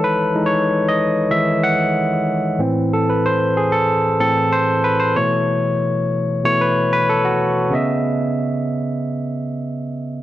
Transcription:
<<
  \new Staff \with { instrumentName = "Tine electric piano" } { \time 4/4 \key cis \minor \tempo 4 = 94 \tuplet 3/2 { b'4 cis''8~ cis''8 dis''4 } e''8 fis''8 r4 | r8 a'16 b'16 c''8 gis'16 a'8. a'8 c''8 b'16 c''16 | cis''4 r4 cis''16 b'8 b'16 a'16 fis'8. | <cis b dis'' e''>1 | }
  \new Staff \with { instrumentName = "Tine electric piano" } { \clef bass \time 4/4 \key cis \minor r8 <e gis dis'>4. <dis e gis>8 r4. | <a, e c'>4. r4 <a, e c'>8 r4 | <b, e a>8 r4. <b, e a>8 r4. | r1 | }
>>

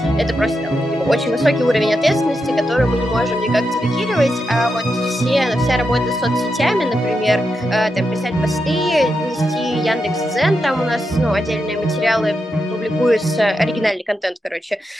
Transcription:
<<
  \new Staff \with { instrumentName = "Violin section" } { \time 4/4 \key ees \dorian \tempo 4 = 87 fes''4. ees''8 fes''4 aes''4 | b''4. des'''8 dis'''2 | b''2 fis''4 r4 | bes''4. aes''8 ges''4 f''4 |
ees''2.~ ees''8 r8 | }
  \new Staff \with { instrumentName = "Violin section" } { \time 4/4 \key ees \dorian <aes' des''>8 <aes' des''>8 <aes' des''>8 <aes' des''>8 <aes' des''>8 <aes' des''>8 <aes' des''>8 <aes' des''>8 | <b' dis''>8 <b' dis''>8 <b' dis''>8 <b' dis''>8 <b' dis''>8 <b' dis''>8 <b' dis''>8 <b' dis''>8 | <b' dis''>8 <b' dis''>8 <b' dis''>8 <b' dis''>8 <b' dis''>8 <b' dis''>8 <b' dis''>8 <b' dis''>8 | <bes' ees''>8 <bes' ees''>8 <bes' ees''>8 <bes' ees''>8 <bes' ees''>8 <bes' ees''>8 <bes' ees''>8 <bes' ees''>8 |
<bes' ees''>8 <bes' ees''>8 <bes' ees''>8 <bes' ees''>8 <bes' ees''>8 <bes' ees''>8 <bes' ees''>8 <bes' ees''>8 | }
  \new Staff \with { instrumentName = "Viola section" } { \time 4/4 \key ees \dorian <fes fes'>8 <fes fes'>8 <fes fes'>8 <fes fes'>8 <fes fes'>8 <fes fes'>8 <fes fes'>8 <fes fes'>8 | <fis dis'>8 <fis dis'>8 <fis dis'>8 <fis dis'>8 <fis dis'>8 <fis dis'>8 <fis dis'>8 <fis dis'>8 | <fis dis'>8 <fis dis'>8 <fis dis'>8 <fis dis'>8 <fis dis'>8 <fis dis'>8 <fis dis'>8 <fis dis'>8 | <ges ees'>8 <ges ees'>8 <ges ees'>8 <ges ees'>8 <ges ees'>8 <ges ees'>8 <ges ees'>8 <ges ees'>8 |
<ges ees'>8 <ges ees'>8 <ges ees'>8 <ges ees'>8 <ges ees'>8 <ges ees'>8 <ges ees'>8 <ges ees'>8 | }
  \new Staff \with { instrumentName = "Cello section" } { \clef bass \time 4/4 \key ees \dorian des8 des8 des8 des8 des8 des8 des8 des8 | b,8 b,8 b,8 b,8 b,8 b,8 b,8 b,8 | b,8 b,8 b,8 b,8 b,8 b,8 b,8 b,8 | ees8 ees8 ees8 ees8 ees8 ees8 ees8 ees8 |
ees8 ees8 ees8 ees8 ees8 ees8 ees8 ees8 | }
  \new Staff \with { instrumentName = "Double bass section" } { \clef bass \time 4/4 \key ees \dorian des,8 r2. r8 | b,,8 r2. r8 | b,,8 r2. r8 | ees,8 r2. r8 |
ees,8 r2. r8 | }
>>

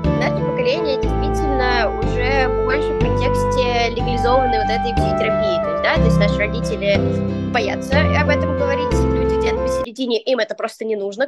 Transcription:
<<
  \new Staff \with { instrumentName = "Flugelhorn" } { \time 6/8 \key g \mixolydian \tempo 4. = 61 d''8 b'8 a'8 g'4. | a'4. b'4 r8 | g''4. e''4 d''8 | c''4. r4. |
d''8 c''8 b'8 a'4 c''8 | }
  \new Staff \with { instrumentName = "Steel-string acoustic guitar" } { \time 6/8 \key g \mixolydian <d f a d' e' a'>8 <a d' e' a'>8 <a d' e' a'>8 <d f a d' e' a'>8 <a d' e' a'>8 <a d' e' a'>8 | <g d' f' c''>8 <d' f' c''>8 <g d' f' c''>8 <g d' f' b'>8 <g d' f' b'>8 <d' f' b'>8 | <g d' g' a'>8 <d' g' a'>8 <g d' g' a'>8 <g d' g' a'>8 <g d' g' a'>8 <d' g' a'>8 | <c e g c' e' c''>8 <g c' e' c''>8 <g c' e' c''>8 <c e g c' e' c''>8 <g c' e' c''>8 <g c' e' c''>8 |
<f a c' f' a'>8 <c' f' a'>8 <a c' f' a'>8 <f a c' f' a'>8 <a c' f' a'>8 <c' f' a'>8 | }
  \new Staff \with { instrumentName = "Fretless electric bass" } { \clef bass \time 6/8 \key g \mixolydian d,4. a,,4. | g,,4. g,,4. | g,,4. d,4. | c,4. g,4. |
f,4. c,4. | }
>>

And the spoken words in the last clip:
Наше поколение действительно уже больше в контексте легализованной вот этой психотерапии, то есть, да, то есть наши родители боятся об этом говорить, люди где-то посередине, им это просто не нужно